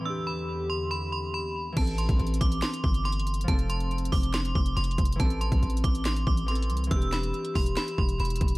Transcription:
Already playing: harp C4 A4
0.01 harp E3
0.05 analog synth pad E2 D3 G4, harp D4, synth bell E6
0.10 harp G4
0.27 synth bell B5
0.70 synth bell C6
0.91 synth bell B5
1.12 synth bell C6
1.34 synth bell B5
1.72 harp E3
1.77 808-style bass A1, harp C4, synth bell A5, kick, closed hi-hat, crash
1.81 harp A4
1.87 closed hi-hat
1.98 synth bell C6, closed hi-hat
2.09 808-style bass A1, kick, closed hi-hat
2.19 808-style bass A1, closed hi-hat
2.27 closed hi-hat
2.34 closed hi-hat
2.41 808-style bass A1, synth bell D6, kick, closed hi-hat
2.52 closed hi-hat
2.62 synth bell C6, snare, clap, closed hi-hat
2.74 closed hi-hat
2.84 808-style bass G1, synth bell D6, kick
2.94 closed hi-hat
3.05 synth bell C6, closed hi-hat
3.12 closed hi-hat
3.20 closed hi-hat
3.27 closed hi-hat
3.34 closed hi-hat
3.41 harp F3, closed hi-hat
3.48 808-style bass F1, harp C4, synth bell A5, kick, closed hi-hat
3.53 harp A4
3.59 closed hi-hat
3.70 synth bell C6, closed hi-hat
3.80 closed hi-hat
3.91 closed hi-hat
3.98 closed hi-hat
4.05 closed hi-hat
4.12 808-style bass F1, synth bell D6, kick, open hi-hat
4.23 closed hi-hat
4.34 synth bell C6, snare, clap, closed hi-hat
4.45 closed hi-hat
4.55 808-style bass F1, synth bell D6, kick
4.66 closed hi-hat
4.77 808-style bass F1, synth bell C6, closed hi-hat
4.84 closed hi-hat
4.91 closed hi-hat
4.98 808-style bass F1, kick, closed hi-hat
5.05 closed hi-hat
5.12 harp E3, closed hi-hat
5.20 808-style bass A1, harp C4, synth bell A5, kick, closed hi-hat
5.25 harp A4
5.30 closed hi-hat
5.41 synth bell C6, closed hi-hat
5.52 808-style bass A1, kick, closed hi-hat
5.63 808-style bass A1, closed hi-hat
5.70 closed hi-hat
5.77 closed hi-hat
5.84 808-style bass A1, synth bell D6, kick, closed hi-hat
5.95 closed hi-hat
6.05 synth bell C6, snare, clap, closed hi-hat
6.16 closed hi-hat
6.27 808-style bass A1, synth bell D6, kick
6.37 closed hi-hat
6.46 harp E3 C4, synth bell C6, closed hi-hat
6.51 harp A4
6.55 closed hi-hat
6.63 closed hi-hat
6.70 808-style bass C2, closed hi-hat
6.77 closed hi-hat
6.84 harp E3, closed hi-hat
6.91 808-style bass E1, harp D4, synth bell E6, kick, closed hi-hat
6.96 harp G4
7.02 closed hi-hat
7.12 synth bell B5, snare, clap, closed hi-hat
7.23 closed hi-hat
7.34 closed hi-hat
7.45 closed hi-hat
7.55 808-style bass E1, synth bell C6, kick, open hi-hat
7.66 closed hi-hat
7.77 synth bell B5, snare, clap, closed hi-hat
7.88 closed hi-hat
7.98 808-style bass E1, synth bell C6, kick
8.09 closed hi-hat
8.20 808-style bass E1, synth bell B5, closed hi-hat
8.25 closed hi-hat
8.30 closed hi-hat
8.36 closed hi-hat
8.41 808-style bass E1, kick, closed hi-hat
8.48 closed hi-hat

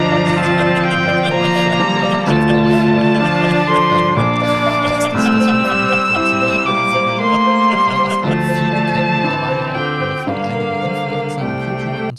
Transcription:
Already playing: grand piano D2 D5 D#5, cello F3, viola D4, violin A#5
0.12 grand piano D5
0.36 viola C4, grand piano F4, violin A5
0.60 grand piano D5
0.84 grand piano F4, violin G5
1.08 grand piano D5
1.31 cello F3, viola A#3, grand piano C5, violin A#5
1.56 grand piano D5
1.79 grand piano F3, cello G3
2.03 grand piano D5
2.25 grand piano D2, cello A3, viola F4, violin A5
2.50 grand piano D5
2.73 grand piano E5
2.96 grand piano D5
3.19 cello F3, viola D4, grand piano F4
3.44 grand piano D5
3.67 cello F3, grand piano A4, violin C6
3.92 grand piano D5
4.16 grand piano A#1, cello A#3, viola D4, violin D6
4.42 grand piano D5
4.66 grand piano E5
4.90 grand piano D5
5.14 grand piano C2, cello A3, viola C4, violin E6
5.40 grand piano C5
5.64 cello G3, grand piano D5
5.89 grand piano C5
6.15 cello G3, viola C4, grand piano E4
6.41 grand piano C5
6.66 viola A#3, grand piano G4, violin D6
6.94 grand piano C5
7.20 cello A3, grand piano A#4, violin C6
7.46 grand piano C5
7.72 grand piano G3, cello G3
7.98 grand piano C5
8.23 grand piano D2, cello F3, viola A3, violin A5
8.48 grand piano C5
8.73 grand piano D5
8.98 grand piano C5
9.23 cello E3, viola C4, grand piano D4
9.49 grand piano C5
9.74 cello D3, grand piano F4, violin G5
10.01 grand piano C5
10.27 grand piano G2, cello D3, viola A#3, violin F5
10.54 grand piano A#4
10.82 viola A#3, grand piano C5
11.11 grand piano A#4
11.40 grand piano C2, cello C3, viola A3, violin G5
11.70 grand piano G4
11.99 grand piano A4

